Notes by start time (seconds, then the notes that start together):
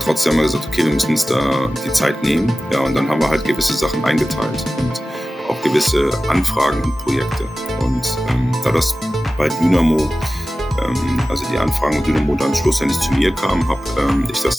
Already playing: C3 E3 A3 E4 A4
0.06 A3 C4 E4 A4 C5 A5, snare, tambourine
0.31 A1 A4, open hi-hat, tambourine
0.43 A1 A4, tambourine
0.55 C6, snare, tambourine
0.67 A1
0.79 A3 C4 E4 A4 C5 A5, open hi-hat, tambourine
0.91 A1 A4, tambourine
1.03 A3 C4 E4 A4 C5 A5, snare, tambourine
1.27 A2 A4, open hi-hat, tambourine
1.40 A1 A4, tambourine
1.52 C6, snare, tambourine
1.64 A1
1.76 A3 C4 E4 A4 C5 A5, open hi-hat, tambourine
1.88 A1 A4, tambourine
2.00 C3 F3 A3 C4 E4 A4 C5 A5, snare, tambourine
2.24 F1 A4, snare, open hi-hat, tambourine
2.36 F1 A4, tambourine
2.48 A3 C4 E4 A4 C5 A5, snare, tambourine
2.61 F2
2.73 A4, snare, open hi-hat, tambourine
2.85 F1 A4, tambourine
2.97 A3 C4 E4 A4 C5 A5, snare, tambourine
3.21 F1 A4, snare, open hi-hat, tambourine
3.33 F1 A4, tambourine
3.45 A3 C4 E4 A4 C5 A5, snare, tambourine
3.57 F1
3.69 A4, snare, open hi-hat, tambourine
3.82 F1 A4, tambourine
3.94 A3 C4 E4 A4 C5 A5, snare, tambourine
4.06 snare
4.18 F1 A3 C4 E4 A4 C5 A5, snare, open hi-hat, tambourine
4.30 F1, snare, tambourine
4.42 A3 C4 E4 A4 C5 A5, snare, tambourine
4.54 F1, snare
4.66 A3 C4 E4 A4 C5 A5, snare, open hi-hat, tambourine
4.78 F1, snare, tambourine
4.90 A3 C4 E4 A4 C5, reverse cymbal
5.15 A3 C4 E4 A4 C5
5.39 A3 C4 E4 A4 C5
5.63 A3 C4 E4 A4 C5 A5
5.87 C3 E3 A3 C4 E4 A4 C5 C6, kick, tambourine, sub drop
6.11 A1 E5, open hi-hat, tambourine
6.24 A1 A4, tambourine
6.35 A5 D6, kick, clap, tambourine
6.48 A2
6.60 A3 C4 E4 A4 C5, open hi-hat, tambourine
6.72 A1 A4, tambourine
6.84 C6, kick, tambourine
7.08 A1 A5, open hi-hat, tambourine
7.20 A1 A4, tambourine
7.32 A4 C6, kick, clap, tambourine
7.44 A1
7.56 A3 C4 E4 A4 E5, open hi-hat, tambourine
7.69 A1 A4, tambourine
7.80 A3 C4 E4 A4 C5 A5, kick, tambourine
8.05 A1 A4, open hi-hat, tambourine
8.17 A1 A4, tambourine
8.29 C6, kick, clap, tambourine
8.41 A1
8.53 A3 C4 E4 A4 C5 A5 B5, open hi-hat, tambourine
8.65 A1 A4, tambourine
8.77 A4 C6, kick, tambourine
9.02 A2 E5, open hi-hat, tambourine
9.14 A1 A4, tambourine
9.26 A5, kick, clap, tambourine
9.38 A1
9.50 A3 C4 E4 A4 E5 A5, open hi-hat, tambourine
9.62 A1 A4, tambourine
9.74 B2 G#3 B3 E4 G#4 B4 B5, kick, tambourine
9.98 E1 G#5, open hi-hat, tambourine
10.11 E1 G#4, tambourine
10.22 G#4 C6, kick, clap, tambourine
10.35 E2
10.47 G#3 B3 E4 G#4 B4 E5, open hi-hat, tambourine
10.59 E1 G#4, tambourine
10.71 G#5 B5, kick, tambourine
10.95 E1 G#4, open hi-hat, tambourine
11.07 E1 G#4, tambourine
11.19 B5, kick, clap, tambourine
11.32 E1
11.44 G#3 B3 E4 G#4 E5 G#5, open hi-hat, tambourine
11.56 E1 G#4, tambourine
11.68 G#3 B3 E4 G#4 B4 G#5, kick, tambourine
11.92 E1 E5, open hi-hat, tambourine
12.04 E1 G#4, tambourine
12.16 G#5, kick, clap
12.28 E1
12.40 G#3 B3 E4 G#4 B4 A5, open hi-hat, tambourine
12.53 E1 G#4, tambourine
12.65 B5, kick, tambourine
12.89 E2 B4, open hi-hat, tambourine
13.01 E1 G#5, tambourine
13.13 G#5, kick, clap, tambourine
13.25 E1
13.37 G#3 B3 E4 G#4 B4 E5 A5, open hi-hat, tambourine
13.49 E1 E5, tambourine
13.61 C3 A3 C4 A4 C5 A5 C6, kick, tambourine
13.86 A1 A4, open hi-hat, ride, tambourine
13.98 A1 A4, tambourine
14.10 C6 D6, kick, clap, tambourine
14.22 A2
14.34 A3 C4 E4 A4 C5 A5, open hi-hat, ride, tambourine
14.46 A1 A4, tambourine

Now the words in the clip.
trotzdem haben wir gesagt, okay, wir müssen uns da die Zeit nehmen, ja, und dann haben wir halt gewisse Sachen eingeteilt und auch gewisse Anfragen und Projekte. Und ähm, da das bei Dynamo, also die Anfragen und Dynamo dann schlussendlich zu mir kamen, habe ähm, ich das